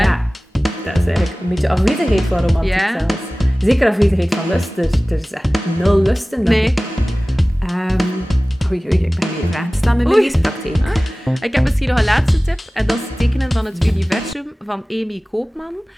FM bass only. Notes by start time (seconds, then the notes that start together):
0.04 A#1
0.55 D2
0.86 F2
0.96 F2
1.47 D2
1.58 D2
2.08 A#1
2.19 A#1
2.39 C2
2.49 F1
3.00 A1
3.31 C2
3.41 C2
4.02 E2
4.54 F2
4.84 F1
4.94 A#1
5.45 D2
5.76 F2
5.86 F2
6.37 D2
6.47 D2
6.98 A#1
7.08 A#1
7.29 C2
7.39 F1
7.90 A1
8.21 C2
8.31 C2
8.92 E2
9.43 F2
9.73 G1
9.84 C2
10.35 E2
10.65 G1
10.75 G1
11.27 C3
11.57 C3
11.67 G1
11.98 A#1
12.18 C2
12.29 F1
12.80 A1
13.10 C2
13.21 C2
13.82 E2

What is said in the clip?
Ja. Dat is eigenlijk een beetje afwezigheid van romantiek zelfs. Zeker afwezigheid van lust. Er, er is echt nul lust in dat Nee. boek. Ehm, oei, oei, ik ben meer vragen te stellen met mijn leespraktijk. Ah. Ik heb misschien nog een laatste tip. En dat is Tekenen van het Universum van Amy Koopman.